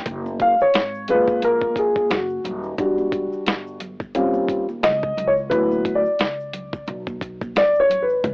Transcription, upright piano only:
0.41 F5
0.62 C#5
1.08 A#2 G#3 F4 B4
1.44 A#4
1.79 G#4
2.13 F#4
2.79 G3 D4 F#4
4.15 G3 C4 C#4 F4
4.83 D#5
5.28 C#5
5.50 F#3 B3 E4 B4
5.95 D5
7.58 D5
7.80 C#5
8.02 B4

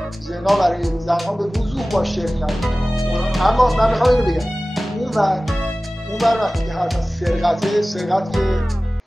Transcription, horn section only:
2.62 B3 E4 G#4 B4
5.48 C#4 A4 C#5
8.34 B3 E4 G#4 B4

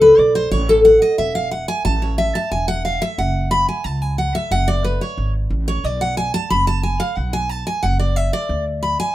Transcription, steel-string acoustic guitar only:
0.01 B4
0.18 D5
0.35 C5
0.51 C#5
0.69 A4
0.85 F#5
1.02 D#5
1.18 E5
1.35 F5
1.51 F#5
1.68 G#5
1.85 A5
2.02 C#5
2.18 E5
2.35 A5
2.52 G#5
2.68 F#5
2.85 F5
3.02 E5
3.18 F#5
3.51 B5
3.69 G#5
3.84 A5
4.02 G#5
4.18 F#5
4.35 E5
4.51 F#5
4.68 D5
4.84 B4
5.01 C#5
5.68 C#5
5.84 D5
6.01 F#5
6.17 G#5
6.34 A5
6.50 B5
6.67 A5
6.83 G#5
7.00 F5
7.16 F#5
7.33 G#5
7.49 A5
7.67 G#5
7.83 F#5
7.99 D5
8.16 E5
8.33 D5
8.83 B5
9.00 G#5

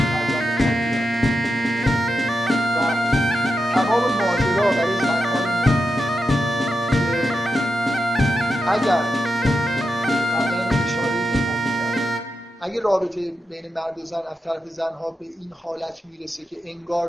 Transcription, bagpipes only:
Already playing: A#2 A#3
0.00 F4
0.40 D#4
0.57 A#3 F4
1.83 A#4 C5
2.08 C5
2.29 D5
2.47 F5 G5
2.89 F5 G5
3.13 G5
3.31 F5 A5
3.46 G5
3.50 F5
3.57 D#5
3.74 D5 F5
3.84 D#5
3.91 D5
4.20 A#4
4.38 C5
4.42 A#4
4.59 D5
4.63 C5
4.83 D5
5.00 G5
5.04 F5
5.21 D5 G5
5.45 F5
5.64 D#5 G5
5.99 D5
6.09 D#5
6.18 F5
6.22 D#5
6.30 D5
6.68 D5 F5
6.89 A#4 F5
7.13 C5
7.30 D5 F5
7.46 G5
7.56 F5
7.94 F5 G5
8.15 A5
8.20 G5
8.36 A5
8.41 F5
8.51 G5
8.55 F5
8.62 D#5
8.72 D#5 F5
8.83 D5
9.26 A#4
9.43 C5
9.47 A#4
9.67 C5
9.81 D#5
9.88 D5
10.04 G5
10.08 F5
10.47 F5 G5
10.71 A#4
11.94 A#4 C5

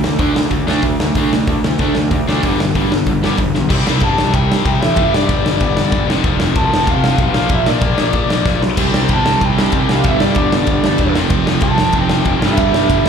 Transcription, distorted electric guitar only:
0.04 D3 A3
0.19 D3 A3 D4
0.35 D3 A3
0.51 D3 A3
0.67 D3 A3 D4
0.84 D3 A3
1.00 D3 A3
1.17 D3 A3 D4
1.33 D3 A3
1.49 D3 A3
1.64 D3 A3
1.79 D3 A3 D4
1.95 D3 A3
2.11 D3 A3
2.28 D3 A3 D4
2.44 G2 D3 G3
2.60 G2 D3
2.75 G2 D3 G3
2.92 G2 D3
3.07 G2 D3
3.23 G2 D3 G3
3.40 G2 D3
3.55 G2 D3
3.69 C3 G3 C4
4.96 G2 D3 G3
6.07 F2 C3 F3
7.33 A#2 F3 A#3
8.77 C3 G3 C4
10.05 G2 D3 G3
11.14 F2 C3 F3
12.40 G2 D3 G3

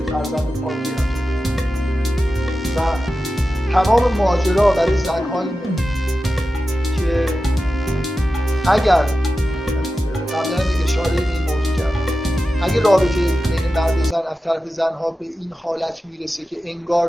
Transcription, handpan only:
0.08 D#4
0.24 C4
0.55 C4
0.68 G4
0.85 D#4
0.97 C4
1.15 C4
1.28 G4
1.45 C4
1.58 C4
1.75 D#4
1.88 G4
2.05 D#4
2.18 G4
2.35 C4
2.48 D#4
2.65 C4
2.78 C4
2.95 C4
3.08 G4
3.25 D#4
3.38 C4
3.55 C4
3.68 G4
3.85 C4
3.98 C4
4.15 D#4
4.28 G4
4.45 D#4
4.58 G4
4.75 C4
4.88 D#4
5.05 C5
5.78 C4
5.94 C4
6.07 G4
6.24 C4
6.37 C4
6.54 D#4
6.67 G4
6.84 D#4
6.97 G4
7.14 C4
7.27 D#4
7.44 C4
7.57 C4
7.74 C4
7.87 G4
8.04 D#4
8.17 C4
8.34 C4
8.47 G4
8.64 C4
8.77 C4
8.94 D#4
9.07 G4
9.24 D#4
9.37 G4
9.54 C4
9.68 D#4
9.84 C4
9.97 C4
10.14 C4
10.28 G4
10.45 D#4
10.58 C4
10.75 C4
10.88 G4
11.05 C4
11.35 D#4
11.48 G4
11.65 D#4
11.78 G4
11.95 C4
12.08 D#4
12.25 C4
12.38 C4
12.55 C4
12.68 G4
12.85 D#4
12.98 C4
13.15 C4
13.28 G4
13.45 C4
13.58 C4
13.75 D#4
13.88 G4
14.05 D#4

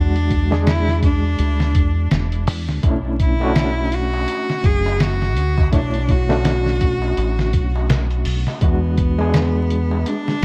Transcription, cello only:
Already playing: D4
0.68 E4
1.04 D4
3.22 E4
3.94 F#4
4.66 G#4
5.02 F#4
5.74 D4
6.10 F#4
8.63 B3
10.08 D4

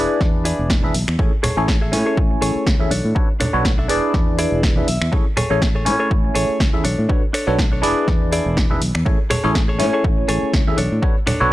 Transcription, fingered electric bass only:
0.21 E2
0.59 E1
0.95 B1
1.08 E2
1.19 A1
1.57 A1
1.93 A2
2.17 A1
2.42 A1
2.56 muted fingered electric bass stroke
2.67 C#2
2.91 B1
3.05 A2
3.54 B1
3.89 E1
4.14 E2
4.52 E1
4.88 B1
5.01 E2
5.12 A1
5.50 A1
5.86 A2
6.11 A1
6.36 A1
6.60 C#2
6.85 B1
6.98 A2
7.47 B1
7.83 E1
8.08 E2
8.46 E1
8.82 B1
8.95 E2
9.06 A1
9.44 A1
9.80 A2
10.04 A1
10.29 A1
10.54 C#2
10.78 B1
10.92 A2
11.41 B1

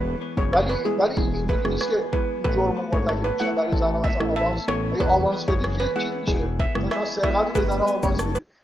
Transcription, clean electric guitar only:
Already playing: E3 B4
0.21 B3
0.53 G#4
0.85 E4
1.17 G#4
1.49 B3
1.81 G#4
2.13 B3
2.45 A3
2.77 B3
3.09 A4
3.41 E4
3.73 A4
4.04 B3
4.36 A4
4.68 B3
5.00 E3
5.32 B3
5.64 G#4
5.96 E4
6.28 G#4
6.60 B3
6.91 G#4
7.23 B3
7.55 G3
7.87 B3
8.19 A4

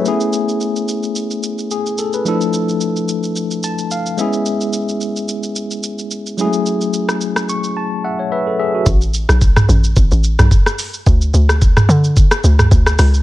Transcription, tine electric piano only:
Already playing: E5
0.04 A3 B3 C#4 E4 G#4
1.71 G#4
1.99 A4
2.14 B4
2.25 F3 A3 D4 E4 A4
3.64 A5
3.91 F5
4.17 G#3 B3 C#4 E4 G#4 E5
6.37 F#3 G#3 C#4 E4 G#4
6.45 A3
7.49 C#6
7.77 A5
8.04 E5 F#5
8.19 C#5
8.32 B4 E5
8.47 A4
8.59 G#4 E5
8.75 F#4

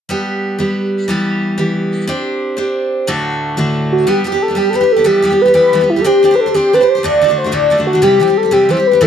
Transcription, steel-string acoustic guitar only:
0.09 G3 B3 D4 G4
0.58 G3 B3 D4 G4
1.08 E3 G3 B3 G4
1.58 E3 G3 B3 G4
2.07 C4 D4 G4 C5
2.57 C4 D4 G4 C5
3.07 D2 A2 D3 A3 D4 F#4
3.57 D2 A2 D3 A3 D4 F#4
4.07 G3 B3 D4 G4
4.24 G3 B3 D4 G4
4.32 B3 D4 G4
4.48 B3 D4 G4
4.55 G3 B3 D4 G4
4.73 G3 B3 D4 G4
4.81 B3 D4 G4
4.96 B3 D4 G4
5.04 E3 G3 B3 G4
5.22 E3 G3 B3 G4
5.30 G3 B3 G4
5.46 G3 B3 G4
5.54 E3 G3 B3 G4
5.73 E3 G3 B3 G4
5.81 G3 B3 G4
5.96 G3 B3 G4
6.04 C4 D4 G4 C5
6.23 C4 D4 G4 C5
6.31 D4 G4 C5
6.46 D4 G4 C5
6.54 C4 D4 G4 C5
6.73 C4 D4 G4 C5
6.81 D4 G4 C5
6.95 D4 G4 C5
7.03 D2 A2 D3 A3 D4 F#4
7.21 D3 A3 D4 F#4
7.28 D3 A3 D4 F#4
7.44 D3 A3 D4 F#4
7.52 D2 A2 D3 A3 D4 F#4
7.70 D3 A3 D4 F#4
7.77 D3 A3 D4 F#4
7.93 D3 A3 D4 F#4
8.02 C3 E3 G3 C4 G4
8.20 E3 G3 C4 G4
8.27 G3 C4 G4
8.43 G3 C4 G4
8.51 C3 E3 G3 C4 G4
8.69 E3 G3 C4 G4
8.77 G3 C4 G4
8.91 G3 C4 G4
9.01 A2 E3 A3 C4 E4

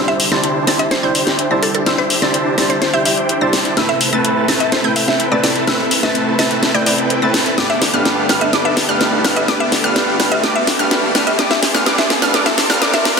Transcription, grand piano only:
0.31 C3 G3 D4 E4 C5
0.67 C3 G3 D4 E4 C5
1.02 C3 G3 D4 E4 C5
1.50 C3 G3 D4 E4 C5
1.86 C3 G3 D4 E4 C5
2.22 C3 G3 D4 E4 C5
2.57 C3 G3 D4 E4 C5
2.93 C3 G3 D4 E4 C5
3.41 C3 G3 D4 E4 C5
3.76 A2 A3 C4 E4 B4
4.12 A2 A3 C4 E4 B4
4.48 A2 A3 C4 E4 B4
4.84 A2 A3 C4 E4 B4
5.31 A2 A3 C4 E4 B4
5.67 A2 A3 C4 E4 B4
6.03 A2 A3 C4 E4 B4
6.38 A2 A3 C4 E4 B4
6.74 A2 A3 C4 E4 B4
7.22 A2 A3 C4 E4 B4
7.57 G2 A3 D4 G4 B4
7.93 G2 A3 D4 G4 B4
8.29 G2 A3 D4 G4 B4
8.53 G2 A3 D4 G4 B4
8.88 G2 A3 D4 G4 B4
9.24 G2 A3 D4 G4 B4
9.48 G2 A3 D4 G4 B4
9.83 G2 A3 D4 G4 B4
10.19 G2 A3 D4 G4 B4
10.43 G2 A3 D4 G4 B4
10.79 G2 A3 D4 G4 B4
11.14 G2 A3 D4 G4 B4
11.38 G2 A3 D4 G4 B4
11.74 G2 A3 D4 G4 B4
11.86 G2 A3 D4 G4 B4
12.21 G2 A3 D4 G4 B4
12.33 G2 A3 D4 G4 B4
12.69 G2 A3 D4 G4 B4
12.81 G2 A3 D4 G4 B4

